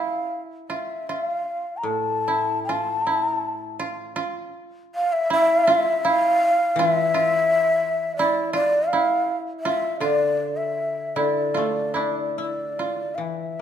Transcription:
Already playing: E4 F5
0.68 F4 E5
1.07 F4 E5
1.24 F5
1.77 A#5
1.83 A2 A5
2.28 E4
2.64 A5
2.69 F4
3.07 E4
3.79 F4
4.16 F4
4.95 F5
5.13 E5
5.30 E4 E5
5.67 F4
6.04 E4 F5
6.76 E3 F4 E5
7.14 F4
8.17 E4 D5
8.53 F4 D5
8.88 F5
8.93 E4
9.60 E5
9.65 F4
10.00 D3 F4 D5
10.57 E5
11.16 D3 E4 D5
11.54 A3 F4
11.94 D4 E4
12.38 E4 D5
12.79 F4
13.15 E3 F5
13.22 E5

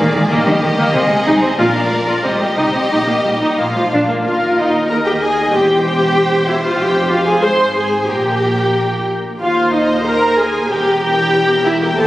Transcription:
Already playing: G#4 D5
0.00 A#3
0.15 D#3 G#3
0.30 D#2 D#3 A#3 G4 D#5
0.46 D#3 G3
0.62 D#2 D#3
0.78 D#3 A#3
0.94 C2 C3 C4 G#4
1.10 C3 G#3
1.26 C2 C3 D#4
1.42 C3 C4
1.58 A#1 A#2 F4 A#4 D5
1.74 A#2 D4
1.90 A#1 A#2 A#3
2.07 A#2 F4
2.23 C2 C3 C4 G4 D#5
2.39 C3 G3
2.56 C2 C3 D#4
2.74 C3 C4
2.91 A#1 A#2 D#4
3.07 A#2 A#3
3.25 A#1 A#2 G3
3.41 A#2 D#4
3.58 A#1 A#2 A#3 F4 F5
3.75 A#2 F3
3.93 A#1 A#2 D4
4.10 A#2 A#3
4.24 D#2 F4 A#4 F5
4.57 D#4 D#5
4.89 A#4 D#5 A#5
5.05 G4 G5
5.21 G#4 G#5
5.52 E1 E2 G4 C5 G5
5.85 G4 G5
6.48 E4 E5
6.64 F4 F5
6.79 F1 F2 G4 G5
7.11 F4 F5
7.27 G#4 G#5
7.42 G#1 G#2 C5 C6
7.75 G#4 G#5
8.08 A#1 A#2 G4 A#4 G5
9.40 D#2 F4 C5 F5
9.73 D#4 D#5
10.06 A#4 A#5
10.38 G#4 G#5
10.70 E1 E2 G4 A#4 G5
11.02 G4 G5
11.36 A#4
11.65 E4 E5
11.82 G4 G5
11.97 D#2 A4 C5 A5

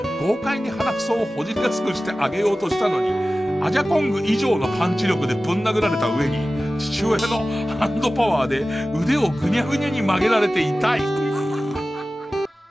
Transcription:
0.04 E3 C#5
0.42 A3
0.80 C#5
1.19 C#4
1.56 F#3 A3 D4 F#4 D5
1.95 A3
2.32 E3
2.71 F#3 F#4
3.09 G2 G3
3.48 D3
3.85 G4
4.25 G3
4.63 A2 F#4
5.02 E3
5.82 E4
6.20 D2 D3 A3 D4
6.59 D3
6.99 G3
7.19 A3
7.39 A3
7.79 A3
8.61 A3
9.02 D3
9.41 G2 D3 B3 D4
10.19 F#4, muted steel-string acoustic guitar stroke
10.60 D3
10.99 G4
11.76 A4, muted steel-string acoustic guitar stroke
12.32 G4

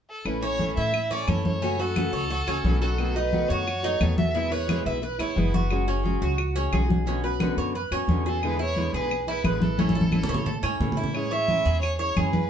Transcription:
0.10 A4
0.25 A1 E3 A3 C#4 E4 B4, high conga, claves
0.42 A3 C#4 E4 C#5, high conga
0.59 E3 A3 C#4 E4, high conga
0.77 A2 E4 E5, high conga
0.94 muted nylon-string guitar stroke, high conga, claves
1.11 A3 C#4 E4 D5, high conga
1.28 F#2 E3 A3 C#4 E4 A4 C#5, high conga, claves
1.45 A3 C#4 E4 C#5, high conga
1.62 C#3 E3 A3 C#4 F#4, high conga
1.79 A3 C#4 F#4 A4, high conga
1.96 C#3 E3 A3 C#4 F#4, high conga, claves
2.13 C#2 C#5, high conga
2.30 F#4, muted nylon-string guitar stroke, high conga
2.47 C#2 A3 C#4 F#4, high conga, claves
2.64 B1 C#3 E3 A3 C#4 F#4, high conga
2.81 A3 C#4 F#4 A4
2.98 B2 D#3 A3 B3 F#4, high conga, claves
3.15 A3 B3 D#4 F#4 B4, high conga
3.32 B2 D#3 A3 B3 F#4, high conga
3.49 F#2 F#4 C#5, high conga
3.66 muted nylon-string guitar stroke, high conga, claves
3.83 A3 B3 D#4 F#4, high conga
4.00 E2 B2 D#3 A3 B3 F#4 A4, high conga, claves
4.18 A3 B3 F#4 E5, high conga
4.34 B2 E3 G#3 B3 E4, high conga
4.51 G#3 B3 E4 B4 C#5, high conga
4.67 B2 E3 G#3 B3 E4, high conga, claves
4.86 B1 B4 E5, high conga
5.02 B4, muted nylon-string guitar stroke, high conga
5.18 G#1 G#3 B3 E4 C#5, high conga, claves
5.35 F#1 B2 E3 G#3 B3 E4 B4, high conga
5.54 G#3 B3 E4 F#4, high conga
5.70 F#3 G#3 C#4 F#4, high conga, claves
5.87 G#3 C#4 F#4, high conga
6.03 F#3 G#3 C#4 F#4, high conga
6.22 C#2 F#4, high conga
6.38 muted nylon-string guitar stroke, high conga, claves
6.55 G#3 C#4 F#4, high conga
6.71 B1 F#3 G#3 C#4 F#4 G#4, high conga, claves
6.88 G#3 C#4 F#4, high conga
7.06 B2 D3 B3 C#4 F#4, high conga
7.23 B3 C#4 F#4 B4, high conga
7.40 B2 D3 B3 C#4 F#4, high conga, claves
7.57 F#2 C#5, high conga
7.75 B4, muted nylon-string guitar stroke, high conga
7.91 F#2 B3 C#4 F#4, high conga, claves
8.08 E2 B2 D3 B3 C#4 F#4, high conga
8.26 B3 C#4 F#4 G#4 A4
8.42 B2 D3 G#3 B3 E4 B4, high conga, claves
8.59 G#3 B3 E4 C#5, high conga
8.76 B2 D3 G#3 B3 E4, high conga
8.93 B1 G#4 B4, high conga
9.11 muted nylon-string guitar stroke, high conga, claves
9.27 G#3 B3 E4 B4, high conga
9.43 A1 B2 D3 G#3 B3 E4 B4, high conga, claves
9.60 G#3 B3 E4 A4, high conga
9.78 E3 A3 C#4 E4, high conga
9.89 high conga
9.95 A3 C#4 E4 A4
10.01 high conga
10.12 E3 A3 C#4 E4, high conga, claves
10.23 low conga
10.29 A2 C#5
10.34 low conga
10.46 A4, muted nylon-string guitar stroke, low conga
10.63 G#2 A3 C#4 E4, claves
10.80 A2 E3 A3 C#4 E4, low conga
10.92 low conga
10.97 A3 C#4 E4
11.04 low conga
11.14 E3 G#3 C#4 E4 C#5, high conga, claves
11.31 G#3 C#4 E4 C#5 E5, high conga
11.48 E3 G#3 C#4 E4, high conga
11.65 E2 G#4, high conga
11.82 C#5, muted nylon-string guitar stroke, high conga, claves
11.98 G#3 C#4 E4 C#5, high conga
12.17 F#2 E3 G#3 C#4 E4 G#4, high conga, claves
12.32 G#3 C#4 E4 B4, high conga

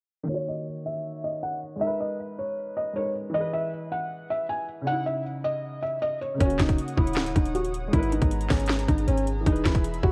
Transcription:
0.23 D#3 A#3
0.29 F#4 C#5
0.34 C#5
0.48 D#5
0.86 E5
1.24 D#5
1.43 F#5
1.76 G#3 D#4
1.81 A#4 E5
1.87 B4
2.00 D#5
2.39 C#5
2.77 D#5
2.93 G#3 D#4 A#4 C#5
2.99 B4
3.30 E3 E4
3.34 G#4 D#5
3.41 B4
3.53 E5
3.92 F#5
4.30 E5
4.49 G#5
4.81 C#3 C#4
4.87 D#4 F#5
4.92 E4
5.06 E5
5.44 D#5
5.82 E5
6.02 D#5
6.21 C#5
6.34 C#3 A#3
6.40 D#1 C#4 C#5 F#5 D#6, kick, closed hi-hat
6.45 F#4
6.50 closed hi-hat
6.58 D#1 D#4, kick, snare, clap, closed hi-hat
6.69 kick, closed hi-hat
6.78 closed hi-hat
6.88 closed hi-hat
6.97 D#1 E4, kick
7.07 closed hi-hat
7.13 C#1, snare, clap, closed hi-hat
7.20 closed hi-hat
7.26 D#1, closed hi-hat
7.36 D#1 D#4, kick, closed hi-hat
7.45 closed hi-hat
7.55 F#4, closed hi-hat
7.64 closed hi-hat
7.74 closed hi-hat
7.88 G#3 D#4
7.93 G#1 B3 E4 G#4 A#4 A#5, kick, closed hi-hat
7.99 B4
8.03 closed hi-hat
8.12 D#4, closed hi-hat
8.22 G#1, kick, closed hi-hat
8.31 closed hi-hat
8.41 closed hi-hat
8.49 G#1 C#4, kick, snare, clap, open hi-hat
8.60 closed hi-hat
8.66 snare, clap, closed hi-hat
8.73 closed hi-hat
8.79 closed hi-hat
8.88 G#1 D#4, kick, closed hi-hat
8.98 closed hi-hat
9.08 G#1 C#4, closed hi-hat
9.17 closed hi-hat
9.27 closed hi-hat
9.41 E3 E4
9.46 E1 D#4 G#4 E5 B5, kick, closed hi-hat
9.51 B4, closed hi-hat
9.64 E1 E4, kick, snare, clap, closed hi-hat
9.74 kick, closed hi-hat
9.84 closed hi-hat
9.94 closed hi-hat
10.03 E1 F#4, kick

